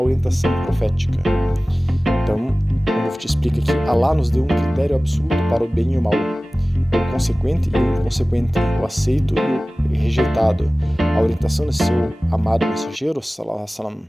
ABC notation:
X:1
M:4/4
L:1/16
Q:"Swing 16ths" 1/4=74
K:F
V:1 name="Upright piano"
z2 [A,CFA] z3 [A,CFA] z3 [A,CFA] z3 [A,CFA] z | z2 [A,DFA] z2 [FA] [A,DFA] z3 [A,DFA] z3 [A,DFA] z | z2 [A,CFA] z3 [A,CFA] z3 [A,CFA] z3 [A,CFA] z | z2 [A,DFA] z2 [FA] [A,DFA] z3 [A,DFA] z3 [A,DFA] z |]
V:2 name="Clean electric guitar"
z2 [F,A,CF]2 z2 [F,A,CF]2 z2 [F,A,CF]2 z2 [F,A,CF]2 | z2 [F,A,DF]2 z2 [F,A,DF]2 z2 [F,A,DF]2 z2 [F,A,DF]2 | z2 [F,A,CF]2 z2 [F,A,CF]2 z2 [F,A,CF]2 z2 [F,A,CF]2 | z2 [F,A,DF]2 z2 [F,A,DF]2 z2 [F,A,DF]2 z2 [F,A,DF]2 |]
V:3 name="Tonewheel organ"
z2 [A,CF]2 z2 [A,CF]2 z2 [A,CF]2 z2 [A,CF]2 | z2 [A,DF]2 z2 [A,DF]2 z2 [A,DF]2 z2 [A,DF]2 | z2 [A,CF]2 z2 [A,CF]2 z2 [A,CF]2 z2 [A,CF]2 | z2 [A,DF]2 z2 [A,DF]2 z2 [A,DF]2 z2 [A,DF]2 |]
V:4 name="Tonewheel organ" clef=bass
z [F,,C,] z [F,,C,] z [F,,C,] z [F,,C,] z [F,,C,] z [F,,C,] z [F,,C,] z2 | z [D,,A,,] z [D,,A,,] z [D,,A,,] z [D,,A,,] z [D,,A,,] z [D,,A,,] z [D,,A,,] z2 | z [F,,C,] z [F,,C,] z [F,,C,] z [F,,C,] z [F,,C,] z [F,,C,] z [F,,C,] z2 | z [D,,A,,] z [D,,A,,] z [D,,A,,] z [D,,A,,] z [D,,A,,] z [D,,A,,] z [D,,A,,] z2 |]
V:5 name="Fingered electric bass" clef=bass
F,,,3 A,,, F,,,2 G,,,2 F,,,2 A,,, z G,,,2 z2 | D,,3 F,, D,,2 E,,2 D,,2 F,, z E,,2 z2 | F,,,3 A,,, F,,,2 G,,,2 F,,,2 A,,, z G,,,2 z2 | D,,3 F,, D,,2 E,,2 D,,2 F,, z E,,2 z2 |]